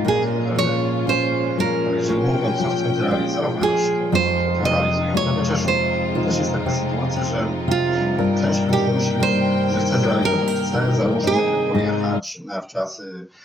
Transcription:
Already playing: steel-string acoustic guitar G#3 C4
0.04 string section A#2 G#3 C#4 F4, steel-string acoustic guitar A#2 F4, grand piano A#2
0.08 nylon-string guitar G#4
0.56 grand piano F3, steel-string acoustic guitar C#4, nylon-string guitar C#5
1.06 grand piano C#4, steel-string acoustic guitar F4, nylon-string guitar C5
1.58 grand piano F3, steel-string acoustic guitar C#4, nylon-string guitar A#4
2.07 grand piano C#4, steel-string acoustic guitar F4, string section G5
2.60 grand piano F3, steel-string acoustic guitar C#4
3.11 steel-string acoustic guitar G#3, grand piano F4
3.61 grand piano F3, steel-string acoustic guitar F4, nylon-string guitar G#4
4.11 steel-string acoustic guitar F2 F4, grand piano F2, string section C3 G#3 D#4 F4, nylon-string guitar C5
4.63 grand piano C3, nylon-string guitar D#5
5.14 grand piano G#3, steel-string acoustic guitar F4, nylon-string guitar C#5
5.65 grand piano C3, steel-string acoustic guitar C4, nylon-string guitar C5
6.15 grand piano D#4, steel-string acoustic guitar F4
6.66 grand piano C3, steel-string acoustic guitar C4
7.16 steel-string acoustic guitar G#3, grand piano C4
7.68 grand piano C3, steel-string acoustic guitar F4, nylon-string guitar F4
8.18 string section G2 A#3 G5, grand piano G2, steel-string acoustic guitar A#4
8.69 grand piano D#3, steel-string acoustic guitar D#4, nylon-string guitar G4
9.20 grand piano G3, steel-string acoustic guitar A#4, nylon-string guitar C5
9.70 grand piano D#3, steel-string acoustic guitar D#4
10.22 grand piano A#3, steel-string acoustic guitar G#4, nylon-string guitar A#4
10.48 steel-string acoustic guitar A#4
10.73 grand piano D#3, steel-string acoustic guitar D#4
11.23 steel-string acoustic guitar C4, grand piano D#4, nylon-string guitar G#4
11.73 grand piano G#2, steel-string acoustic guitar G#2, string section C3 G#3 F4

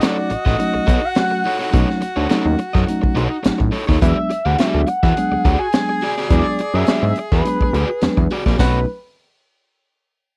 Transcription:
Already playing: baritone saxophone F#4
0.01 tine electric piano F#3 A3 C#4 D#4, overdriven electric guitar D#4 A4 C#5, analog synth lead D5, snare, closed hi-hat
0.30 analog synth bass A1, analog synth lead D#5, muted overdriven electric guitar stroke, closed hi-hat
0.45 analog synth bass A1, overdriven electric guitar D#4 A4 D#5, kick, snare
0.58 tine electric piano F#3 A3 C#4 D#4, muted overdriven electric guitar stroke, closed hi-hat
0.74 analog synth bass B1, muted overdriven electric guitar stroke
0.87 analog synth bass B1, overdriven electric guitar D#4 A4 C#5, kick, closed hi-hat
1.02 analog synth lead F#5, muted overdriven electric guitar stroke
1.15 tine electric piano F#3 A3 C#4 F#4, analog synth lead F#5, muted overdriven electric guitar stroke, snare, closed hi-hat
1.31 muted overdriven electric guitar stroke
1.44 overdriven electric guitar D#4 A4 C#5, open hi-hat
1.59 overdriven electric guitar D#4 A4 C#5, snare
1.72 analog synth bass B1, tine electric piano F#3 A3 C#4 D#4, overdriven electric guitar D#4 A4 C#5, kick, closed hi-hat
1.90 snare
2.01 muted overdriven electric guitar stroke, closed hi-hat
2.16 analog synth bass D2, overdriven electric guitar D#4 A4 C#5
2.29 tine electric piano F#3 A3 C#4 D#4, overdriven electric guitar D#4 A4 C#5, snare, closed hi-hat
2.46 analog synth bass D#2
2.59 muted overdriven electric guitar stroke, closed hi-hat
2.73 analog synth bass F#2, overdriven electric guitar D#4 A4 D#5, kick, snare
2.87 tine electric piano F#3 A3 C#4 D#4, muted overdriven electric guitar stroke, closed hi-hat
3.02 analog synth bass B1, muted overdriven electric guitar stroke, kick
3.15 analog synth bass B1, overdriven electric guitar D#4 A4 C#5, closed hi-hat
3.29 muted overdriven electric guitar stroke
3.43 analog synth bass A1, tine electric piano F#3 A3 C#4 D#4, muted overdriven electric guitar stroke, snare, closed hi-hat
3.58 analog synth bass A1, muted overdriven electric guitar stroke, kick
3.71 overdriven electric guitar D#4 A4 C#5, open hi-hat
3.87 analog synth bass D#2, overdriven electric guitar D#4 A4 C#5, kick, snare
4.01 analog synth bass E2, tine electric piano F#3 G#3 B3 D4, overdriven electric guitar F#4 G#4 D5, analog synth lead E5, kick, closed hi-hat
4.30 muted overdriven electric guitar stroke, closed hi-hat
4.44 analog synth bass D2, overdriven electric guitar F#4 G#4 D5, analog synth lead F#5
4.58 tine electric piano F#3 G#3 B3 D4, overdriven electric guitar F#4 G#4 D5, analog synth lead E5, snare, closed hi-hat
4.74 analog synth bass D2
4.86 analog synth lead F#5, muted overdriven electric guitar stroke, closed hi-hat
5.03 analog synth bass E2, overdriven electric guitar F#4 G#4 E5, kick, snare
5.16 tine electric piano F#3 G#3 B3 D4, baritone saxophone G#4, muted overdriven electric guitar stroke, closed hi-hat
5.31 analog synth bass D2, muted overdriven electric guitar stroke
5.45 analog synth bass D2, overdriven electric guitar F#4 G#4 D5, kick, closed hi-hat
5.59 analog synth lead G#5, muted overdriven electric guitar stroke
5.72 tine electric piano F#3 G#3 B3 D4, analog synth lead G#5, muted overdriven electric guitar stroke, snare, closed hi-hat
5.89 muted overdriven electric guitar stroke
6.01 overdriven electric guitar F#4 G#4 D5, open hi-hat
6.18 overdriven electric guitar F#4 G#4 D5, snare
6.29 analog synth bass E2, tine electric piano F#3 G#3 B3 D4, overdriven electric guitar F#4 G#4 D5, analog synth lead D5, kick, closed hi-hat
6.59 muted overdriven electric guitar stroke, closed hi-hat
6.74 analog synth bass F#2, overdriven electric guitar F#4 G#4 D5, analog synth lead E5
6.87 tine electric piano F#3 G#3 B3 D4, overdriven electric guitar F#4 G#4, snare, closed hi-hat
6.91 overdriven electric guitar D5
7.02 analog synth bass G#2, analog synth lead E5
7.16 muted overdriven electric guitar stroke, closed hi-hat
7.32 analog synth bass E2, overdriven electric guitar F#4 G#4 E5, analog synth lead B4, kick, snare
7.45 tine electric piano F#3 G#3 B3 D4, muted overdriven electric guitar stroke, closed hi-hat
7.61 analog synth bass D2, muted overdriven electric guitar stroke, kick
7.73 analog synth bass D2, overdriven electric guitar F#4 G#4 D5, closed hi-hat
7.90 muted overdriven electric guitar stroke
8.01 analog synth bass E2, tine electric piano F#3 G#3 B3 D4, muted overdriven electric guitar stroke, snare, closed hi-hat
8.17 analog synth bass E2, muted overdriven electric guitar stroke, kick
8.30 overdriven electric guitar F#4 G#4 D5, open hi-hat
8.46 analog synth bass A#1, overdriven electric guitar F#4 G#4 D5, kick, snare
8.59 analog synth bass B1, tine electric piano F#3 A3 C#4 D#4, overdriven electric guitar D#4 A4 C#5, baritone saxophone F#4, analog synth lead B4, kick, snare, crash

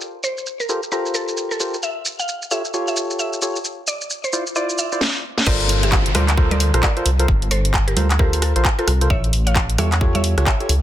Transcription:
0.01 shaker
0.24 synth pluck C5, shaker
0.38 shaker
0.47 shaker
0.60 synth pluck A#4, shaker
0.69 synth stab F4 G4 A4 A#4 C5, shaker
0.83 shaker
0.92 synth stab F4 G4 A4 A#4 C5, synth pluck A#4, shaker
1.06 shaker
1.15 synth pluck A4, shaker
1.28 shaker
1.37 shaker
1.51 synth pluck A4, shaker
1.60 synth stab F4 G4 A4 A#4 C5, shaker
1.74 shaker
1.83 synth pluck E5, shaker
2.06 shaker
2.19 synth pluck F5, shaker
2.28 shaker
2.42 shaker
2.51 synth stab F4 G4 A4 C#5, synth pluck E5, shaker
2.65 shaker
2.74 synth stab F4 G4 A4 C#5, shaker
2.88 synth pluck E5, shaker
2.97 shaker
3.10 shaker
3.19 synth pluck E5, shaker
3.33 shaker
3.42 synth stab F4 G4 A4 C#5, shaker
3.56 shaker
3.65 shaker
3.87 synth pluck D5, shaker
4.01 shaker
4.10 shaker
4.24 synth pluck C5, shaker
4.33 synth stab E4 F4 C5 D5, shaker
4.47 shaker
4.56 synth stab E4 F4 C5 D5, synth pluck D5, shaker
4.70 shaker
4.78 synth pluck E5, shaker
4.92 synth stab E4 F4 C5 D5, shaker
5.01 snare
5.38 snare
5.46 detuned saw bass G1, synth stab F4 A4 A#4 C5, synth pluck A#4 D5, kick, crash, downlifter
5.60 closed hi-hat
5.69 open hi-hat
5.83 synth pluck G4 E5, closed hi-hat
5.92 kick, clap
6.06 closed hi-hat
6.15 detuned saw bass D2, synth stab F4 A4 A#4 C5, synth pluck A#4 D5, cross-stick, open hi-hat, high conga
6.29 clap, closed hi-hat
6.38 synth stab F4 A4 A#4 C5, kick
6.51 synth pluck A#4 D5, closed hi-hat, high conga
6.60 open hi-hat
6.74 detuned saw bass A#1, synth stab F4 A4 A#4 C5, cross-stick, closed hi-hat
6.83 synth pluck A#4 D5, kick, clap
6.97 synth stab F4 A4 A#4 C5, closed hi-hat
7.06 detuned saw bass C2, open hi-hat
7.19 synth stab F4 A4 A#4 C5, closed hi-hat
7.28 detuned saw bass G1, kick
7.42 closed hi-hat
7.51 synth pluck A4 C5, open hi-hat
7.65 closed hi-hat
7.74 kick, clap
7.88 synth pluck G4 A#4, closed hi-hat
7.97 detuned saw bass D2, synth stab F4 A4 A#4 C5, open hi-hat, high conga
8.11 clap, closed hi-hat
8.19 synth stab F4 A4 A#4 C5, synth pluck G4 A#4, kick
8.33 open hi-hat
8.42 synth pluck F4 A4, cross-stick, open hi-hat
8.56 detuned saw bass A#1, synth stab F4 A4 A#4 C5, closed hi-hat
8.65 kick, clap
8.79 synth pluck F4 A4, synth stab F4 A4 A#4 C5, closed hi-hat
8.87 detuned saw bass C2, cross-stick, open hi-hat
9.01 synth stab F4 A4 A#4 C5, closed hi-hat
9.10 detuned saw bass A1, synth pluck C#5 E5, kick
9.24 closed hi-hat
9.33 open hi-hat
9.47 synth pluck C#5 F5, closed hi-hat
9.56 kick, clap
9.70 closed hi-hat
9.78 detuned saw bass E2, synth stab F4 G4 A4 C#5, synth pluck C#5 E5, cross-stick, open hi-hat, high conga
9.92 clap, closed hi-hat
10.01 synth stab F4 G4 A4 C#5, kick
10.15 synth pluck C#5 E5, closed hi-hat, high conga
10.24 open hi-hat
10.38 detuned saw bass C#2, synth stab F4 G4 A4 C#5, cross-stick, closed hi-hat
10.47 synth pluck C#5 E5, kick, clap
10.60 synth stab F4 G4 A4 C#5, closed hi-hat
10.69 detuned saw bass C#2, open hi-hat

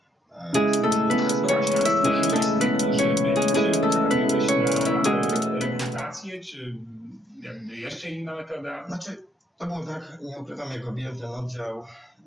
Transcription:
0.53 grand piano C#3 G#3 E4, ambient pad C#3 E3 G#3 E4, harp G#3 G#4, closed hi-hat
0.73 closed hi-hat
0.81 grand piano C#3 G#3 E4, harp A3 A4
0.92 closed hi-hat
1.09 grand piano C#3 G#3 E4, harp B3 B4, closed hi-hat
1.29 closed hi-hat
1.49 harp C#4 C#5, closed hi-hat
1.67 closed hi-hat
1.72 closed hi-hat
1.76 closed hi-hat
1.81 closed hi-hat
1.85 harp E4 E5, closed hi-hat
2.03 grand piano C#3 G#3 E4, harp G#3 G#4, closed hi-hat
2.23 closed hi-hat
2.30 grand piano C#3 G#3, harp A3 A4, closed hi-hat
2.34 grand piano C#4, closed hi-hat
2.42 closed hi-hat
2.59 grand piano C#3 G#3 E4, harp B3 B4, closed hi-hat
2.79 closed hi-hat
2.99 harp C#4 C#5, closed hi-hat
3.17 closed hi-hat
3.36 harp G#3 G#4, closed hi-hat
3.42 closed hi-hat
3.48 closed hi-hat
3.53 grand piano C#3 A3 E4, harp G#3 G#4, ambient pad A3, closed hi-hat
3.73 closed hi-hat
3.81 grand piano C#3 A3 E4, harp A3 A4
3.92 closed hi-hat
4.09 grand piano C#3 A3 E4, harp B3 B4, closed hi-hat
4.29 closed hi-hat
4.48 harp C#4 C#5, closed hi-hat
4.67 closed hi-hat
4.72 closed hi-hat
4.76 closed hi-hat
4.81 closed hi-hat
4.85 harp E4 E5, closed hi-hat
5.03 grand piano C#3 A3 F#4, harp G#3 G#4, closed hi-hat
5.23 closed hi-hat
5.29 grand piano C#3 A3, harp A3 A4, closed hi-hat
5.34 grand piano E4, closed hi-hat
5.42 closed hi-hat
5.59 grand piano C#3 A3 F#4, harp B3 B4, closed hi-hat
5.79 snare, clap, closed hi-hat
5.86 closed hi-hat
5.92 closed hi-hat
5.98 harp C#4 C#5, closed hi-hat
6.17 closed hi-hat
6.35 harp G#3 G#4, closed hi-hat

